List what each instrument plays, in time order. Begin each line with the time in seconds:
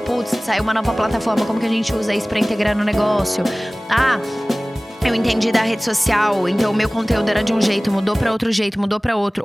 Already playing: felt piano E2 E3 G#3 C#4 E4 C#5 E5, bassoon G#2, string section E4 G#4 C#5 C#6
0.06 twelve-string acoustic guitar C#4 E4 G#4, open hi-hat, shaker
0.20 snare
0.32 twelve-string acoustic guitar E3 C#4 E4 G#4, felt piano G#3 C#4 E4 C#5 D#5, snare, open hi-hat, shaker
0.46 snare, shaker
0.57 twelve-string acoustic guitar C#4 E4 G#4, kick, open hi-hat, shaker
0.84 felt piano E2 E3 G#3 C#4 E4 C#5 F#5, bassoon E2, twelve-string acoustic guitar E3 C#4 E4 G#4, kick, open hi-hat, shaker
1.09 twelve-string acoustic guitar C#4 E4 G#4, kick, open hi-hat, shaker
1.25 shaker
1.36 twelve-string acoustic guitar E3 C#4 E4 G#4, felt piano G#3 C#4 E4 C#5 E5, snare, open hi-hat, shaker
1.50 shaker
1.62 twelve-string acoustic guitar C#4 E4 G#4, open hi-hat, shaker
1.76 shaker
1.88 bassoon G#2, twelve-string acoustic guitar E3 C#4 E4 G#4, felt piano G#3 C#4 E4 C#5 E5, kick, open hi-hat, shaker
2.02 shaker
2.14 twelve-string acoustic guitar C#4 E4 G#4, open hi-hat, shaker
2.28 snare
2.40 twelve-string acoustic guitar E3 C#4 E4 G#4, felt piano G#3 C#4 E4 C#5 E5, snare, open hi-hat, shaker
2.54 snare, shaker
2.66 twelve-string acoustic guitar C#4 E4 G#4, kick, open hi-hat, shaker
2.80 snare, shaker
2.92 felt piano F#1 F#2 F#3 C#4 E4 A4 E5, twelve-string acoustic guitar F#2 C#3 E3 A3 C#4 A4, bassoon F#2, string section A4 F#5, kick, open hi-hat, shaker
3.18 twelve-string acoustic guitar E3 A3 C#4 A4, kick, open hi-hat, shaker
3.33 shaker
3.45 twelve-string acoustic guitar F#2 C#3 E3 A3 C#4 A4, felt piano F#3 C#4 E4 A4 E5, snare, open hi-hat, shaker
3.71 twelve-string acoustic guitar E3 A3 C#4 A4, open hi-hat, shaker
3.84 shaker
3.97 bassoon C#3, twelve-string acoustic guitar E3 A3 C#4 A4, felt piano F#3 C#4 E4 A4 E5, kick, open hi-hat, shaker
4.11 shaker
4.23 twelve-string acoustic guitar E3 A3 C#4 A4, open hi-hat, shaker
4.37 snare
4.49 twelve-string acoustic guitar F#2 C#3 E3 A3 C#4 A4, felt piano F#3 C#4 E4 A4 C#5, snare, open hi-hat, shaker
4.63 shaker
4.75 twelve-string acoustic guitar E3 A3 C#4 A4, kick, open hi-hat, shaker
4.89 snare
5.01 felt piano F#1 F#2 F#3 C#4 E4 A4 E5, twelve-string acoustic guitar F#2 C#3 E3 A3 C#4 A4, bassoon F#2, kick, open hi-hat, shaker
5.27 twelve-string acoustic guitar E3 A3 C#4 A4, kick, open hi-hat, shaker
5.41 shaker
5.53 twelve-string acoustic guitar F#2 C#3 E3 A3 C#4 A4, felt piano F#3 C#4 E4 A4 E5, snare, open hi-hat, shaker
5.80 twelve-string acoustic guitar E3 A3 C#4 A4, open hi-hat, shaker
5.93 shaker
6.06 bassoon C#3, twelve-string acoustic guitar E3 A3 C#4 A4, felt piano F#3 C#4 E4 A4 E5, kick, open hi-hat, shaker
6.20 shaker
6.32 twelve-string acoustic guitar E3 A3 C#4 A4, open hi-hat, shaker
6.58 twelve-string acoustic guitar F#2 C#3 E3 A3 C#4 A4, felt piano F#3 C#4 E4 A4 E5, snare, open hi-hat, shaker
6.72 shaker
6.84 twelve-string acoustic guitar E3 A3 C#4 A4, kick, open hi-hat, shaker
6.98 snare
7.10 bassoon E2, felt piano E2 E3 G#3 C#4 E4 C#5 E5, twelve-string acoustic guitar E3 C#4 E4 G#4, string section G#4 C#5 E5, kick, open hi-hat, shaker
7.36 twelve-string acoustic guitar C#4 E4 G#4, kick, open hi-hat, shaker
7.50 shaker
7.62 twelve-string acoustic guitar E3 C#4 E4 G#4, felt piano G#3 C#4 E4 C#5 E5, snare, open hi-hat, shaker
7.88 twelve-string acoustic guitar C#4 E4 G#4, open hi-hat, shaker
8.02 shaker
8.14 bassoon G#2, twelve-string acoustic guitar E3 C#4 E4 G#4, felt piano G#3 C#4 E4 C#5 E5, kick, open hi-hat, shaker
8.29 shaker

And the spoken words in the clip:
Putz, saiu uma nova plataforma, como que a gente usa isso para integrar no negócio? Ah, eu entendi da rede social, então o meu conteúdo era de um jeito, mudou para outro jeito, mudou para outro.